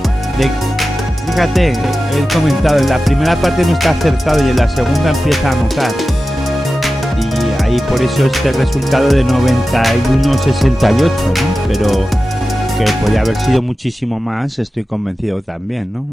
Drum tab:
CC |--------------------------------|--------------------------------|--------------------------------|--------------------------------|
HH |x---x---x---o---x---x---x-xxx---|x---x---x---o---x---x---x-xxx---|x---x---x---o---x---x---x-xxx---|x---x---x---o---x---x---x-xxx---|
CP |----------------x---------------|----------------x---------------|----------------x---------------|----------------x---------------|
SD |--------------------r-----------|------r-------------------------|--------------------r-----------|------r-----------------o-o---o-|
BD |o---------------------o---------|o---------------------o---------|o---------------------o---------|o---------------------o---------|

CC |x-------------------------------|--------------------------------|--------------------------------|--------------------------------|
HH |x---x---x---o---x---x---x-xxx---|x---x---x---o---x---x---x-xxx---|x---x---x---o---x---x---x-xxx---|x---x---x---o---x---x---x-xxx---|
CP |----------------x---------------|----------------x---------------|----------------x---------------|----------------x---------------|
SD |--------------------r-----------|------r-------------------------|--------------------r-----------|------r-------------------------|
BD |o---------------------o---------|o---------------------o---------|o---------------------o---------|o---------------------o-----o---|

CC |--------------------------------|
HH |x---x---x---o---x---x---x-xxx---|
CP |----------------x---------------|
SD |--------------------r-----------|
BD |o---------------------o---------|